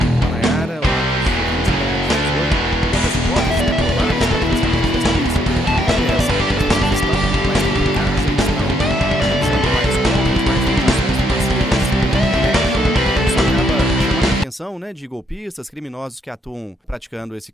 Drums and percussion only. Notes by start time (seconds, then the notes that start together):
0.01 kick, crash
0.22 kick
0.43 snare, crash
0.85 kick, crash
1.26 kick, crash
1.68 kick, crash
2.10 snare, crash
2.52 kick, crash
2.73 kick
2.83 kick
2.93 kick, crash
3.04 kick
3.14 kick, crash
3.25 kick
3.36 kick, snare, crash
3.47 kick
3.57 kick, crash
3.68 kick
3.78 kick, crash
3.89 kick
4.00 kick, crash
4.10 kick
4.21 kick, snare, crash
4.31 kick
4.42 kick, crash
4.53 kick
4.63 kick, crash
4.74 kick
4.84 kick, crash
4.94 kick
5.05 kick, snare, crash
5.15 kick
5.26 kick, crash
5.36 kick
5.46 kick, crash
5.57 kick
5.67 kick, crash
5.78 kick
5.88 kick, snare, crash
5.98 kick
6.09 kick, crash
6.19 kick
6.29 kick, crash
6.40 kick
6.50 kick, crash
6.61 kick
6.70 kick, snare, crash
6.82 kick
6.92 kick, crash
7.03 kick
7.13 kick, crash
7.24 kick
7.34 kick, crash
7.45 kick
7.55 kick, snare, crash
7.65 kick
7.75 kick, crash
7.86 kick
7.96 kick, crash
8.07 kick
8.17 kick, crash
8.28 kick
8.38 kick, snare, crash
8.49 kick
8.59 kick, crash
8.70 kick
8.80 kick, crash
8.91 kick
9.01 kick, crash
9.11 kick
9.22 kick, snare
9.32 high tom
9.43 mid tom
9.53 floor tom
9.64 kick, crash
9.74 kick
9.84 kick, crash
9.95 kick
10.04 kick, snare, crash
10.15 kick
10.25 kick, crash
10.36 kick
10.46 kick, crash
10.57 kick
10.66 kick, crash
10.78 kick
10.88 kick, snare, crash
10.99 kick
11.09 kick, crash
11.19 kick
11.30 kick, crash
11.40 kick
11.50 kick, crash
11.61 kick
11.71 kick, snare, crash
11.82 kick
11.92 kick, crash
12.03 kick
12.13 kick, crash
12.23 kick
12.34 kick, crash
12.44 kick
12.54 kick, snare, crash
12.65 kick
12.74 kick, crash
12.85 kick
12.95 kick, crash
13.06 kick
13.16 kick, crash
13.27 kick
13.38 kick, snare, crash
13.48 kick
13.58 kick, crash
13.69 kick
13.79 kick, crash
13.90 kick
14.00 kick, crash
14.11 kick
14.22 kick, snare, crash
14.32 kick